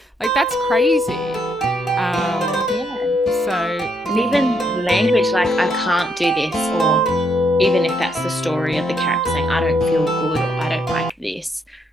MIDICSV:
0, 0, Header, 1, 3, 480
1, 0, Start_track
1, 0, Tempo, 546448
1, 460, Time_signature, 4, 2, 24, 8
1, 9747, End_track
2, 0, Start_track
2, 0, Title_t, "Bouzouki"
2, 0, Program_c, 0, 25
2, 207, Note_on_c, 0, 72, 89
2, 442, Note_off_c, 0, 72, 0
2, 446, Note_on_c, 0, 71, 91
2, 1138, Note_off_c, 0, 71, 0
2, 1179, Note_on_c, 0, 69, 74
2, 1403, Note_off_c, 0, 69, 0
2, 1413, Note_on_c, 0, 67, 79
2, 1631, Note_off_c, 0, 67, 0
2, 1642, Note_on_c, 0, 67, 74
2, 1871, Note_off_c, 0, 67, 0
2, 1874, Note_on_c, 0, 65, 78
2, 2117, Note_on_c, 0, 72, 89
2, 2136, Note_off_c, 0, 65, 0
2, 2174, Note_off_c, 0, 72, 0
2, 2178, Note_on_c, 0, 74, 74
2, 2222, Note_off_c, 0, 74, 0
2, 2226, Note_on_c, 0, 72, 85
2, 2277, Note_off_c, 0, 72, 0
2, 2288, Note_on_c, 0, 72, 66
2, 2350, Note_off_c, 0, 72, 0
2, 2354, Note_on_c, 0, 71, 81
2, 3075, Note_off_c, 0, 71, 0
2, 3078, Note_on_c, 0, 69, 77
2, 3312, Note_off_c, 0, 69, 0
2, 3332, Note_on_c, 0, 67, 74
2, 3560, Note_off_c, 0, 67, 0
2, 3563, Note_on_c, 0, 65, 71
2, 3790, Note_off_c, 0, 65, 0
2, 3800, Note_on_c, 0, 65, 81
2, 4033, Note_off_c, 0, 65, 0
2, 4040, Note_on_c, 0, 72, 91
2, 4290, Note_off_c, 0, 72, 0
2, 4294, Note_on_c, 0, 71, 82
2, 4983, Note_off_c, 0, 71, 0
2, 5011, Note_on_c, 0, 69, 83
2, 5239, Note_off_c, 0, 69, 0
2, 5259, Note_on_c, 0, 67, 77
2, 5467, Note_off_c, 0, 67, 0
2, 5478, Note_on_c, 0, 67, 75
2, 5712, Note_off_c, 0, 67, 0
2, 5728, Note_on_c, 0, 65, 76
2, 5958, Note_off_c, 0, 65, 0
2, 5972, Note_on_c, 0, 72, 88
2, 6196, Note_off_c, 0, 72, 0
2, 6199, Note_on_c, 0, 71, 82
2, 6923, Note_off_c, 0, 71, 0
2, 6927, Note_on_c, 0, 69, 75
2, 7045, Note_off_c, 0, 69, 0
2, 7045, Note_on_c, 0, 65, 71
2, 7156, Note_off_c, 0, 65, 0
2, 7160, Note_on_c, 0, 64, 63
2, 7855, Note_off_c, 0, 64, 0
2, 7880, Note_on_c, 0, 72, 76
2, 8112, Note_off_c, 0, 72, 0
2, 8129, Note_on_c, 0, 71, 79
2, 8819, Note_off_c, 0, 71, 0
2, 8843, Note_on_c, 0, 69, 71
2, 9073, Note_off_c, 0, 69, 0
2, 9103, Note_on_c, 0, 67, 72
2, 9311, Note_off_c, 0, 67, 0
2, 9321, Note_on_c, 0, 67, 68
2, 9545, Note_off_c, 0, 67, 0
2, 9549, Note_on_c, 0, 65, 78
2, 9747, Note_off_c, 0, 65, 0
2, 9747, End_track
3, 0, Start_track
3, 0, Title_t, "Steel-string acoustic guitar"
3, 0, Program_c, 1, 25
3, 464, Note_on_c, 1, 40, 59
3, 928, Note_off_c, 1, 40, 0
3, 947, Note_on_c, 1, 52, 41
3, 952, Note_on_c, 1, 55, 33
3, 953, Note_on_c, 1, 59, 46
3, 1329, Note_off_c, 1, 52, 0
3, 1330, Note_off_c, 1, 55, 0
3, 1332, Note_off_c, 1, 59, 0
3, 1438, Note_on_c, 1, 47, 63
3, 1896, Note_off_c, 1, 47, 0
3, 1904, Note_on_c, 1, 52, 39
3, 1909, Note_on_c, 1, 55, 36
3, 1914, Note_on_c, 1, 59, 39
3, 2287, Note_off_c, 1, 52, 0
3, 2291, Note_off_c, 1, 55, 0
3, 2292, Note_off_c, 1, 59, 0
3, 2384, Note_on_c, 1, 50, 62
3, 2848, Note_off_c, 1, 50, 0
3, 2864, Note_on_c, 1, 57, 40
3, 2868, Note_on_c, 1, 62, 37
3, 2877, Note_on_c, 1, 65, 39
3, 3247, Note_off_c, 1, 57, 0
3, 3251, Note_off_c, 1, 62, 0
3, 3253, Note_off_c, 1, 65, 0
3, 3352, Note_on_c, 1, 45, 58
3, 3813, Note_off_c, 1, 45, 0
3, 3815, Note_on_c, 1, 57, 41
3, 3825, Note_on_c, 1, 62, 36
3, 3830, Note_on_c, 1, 65, 40
3, 4204, Note_off_c, 1, 57, 0
3, 4205, Note_off_c, 1, 65, 0
3, 4206, Note_off_c, 1, 62, 0
3, 4315, Note_on_c, 1, 45, 62
3, 4774, Note_off_c, 1, 45, 0
3, 4785, Note_on_c, 1, 57, 39
3, 4793, Note_on_c, 1, 60, 39
3, 4796, Note_on_c, 1, 64, 40
3, 5168, Note_off_c, 1, 57, 0
3, 5173, Note_off_c, 1, 60, 0
3, 5173, Note_off_c, 1, 64, 0
3, 5267, Note_on_c, 1, 40, 65
3, 5730, Note_off_c, 1, 40, 0
3, 5746, Note_on_c, 1, 57, 43
3, 5750, Note_on_c, 1, 60, 38
3, 5758, Note_on_c, 1, 64, 45
3, 6128, Note_off_c, 1, 57, 0
3, 6131, Note_off_c, 1, 60, 0
3, 6135, Note_off_c, 1, 64, 0
3, 6224, Note_on_c, 1, 41, 60
3, 6688, Note_off_c, 1, 41, 0
3, 6705, Note_on_c, 1, 53, 41
3, 6709, Note_on_c, 1, 57, 32
3, 6712, Note_on_c, 1, 60, 41
3, 7088, Note_off_c, 1, 53, 0
3, 7088, Note_off_c, 1, 57, 0
3, 7092, Note_off_c, 1, 60, 0
3, 7178, Note_on_c, 1, 48, 58
3, 7645, Note_off_c, 1, 48, 0
3, 7664, Note_on_c, 1, 53, 39
3, 7668, Note_on_c, 1, 57, 31
3, 7669, Note_on_c, 1, 60, 43
3, 8047, Note_off_c, 1, 53, 0
3, 8047, Note_off_c, 1, 57, 0
3, 8049, Note_off_c, 1, 60, 0
3, 8141, Note_on_c, 1, 40, 60
3, 8606, Note_off_c, 1, 40, 0
3, 8616, Note_on_c, 1, 52, 38
3, 8622, Note_on_c, 1, 59, 44
3, 8623, Note_on_c, 1, 55, 33
3, 9002, Note_off_c, 1, 52, 0
3, 9003, Note_off_c, 1, 55, 0
3, 9005, Note_off_c, 1, 59, 0
3, 9094, Note_on_c, 1, 47, 61
3, 9562, Note_off_c, 1, 47, 0
3, 9568, Note_on_c, 1, 52, 42
3, 9572, Note_on_c, 1, 55, 39
3, 9579, Note_on_c, 1, 59, 47
3, 9747, Note_off_c, 1, 52, 0
3, 9747, Note_off_c, 1, 55, 0
3, 9747, Note_off_c, 1, 59, 0
3, 9747, End_track
0, 0, End_of_file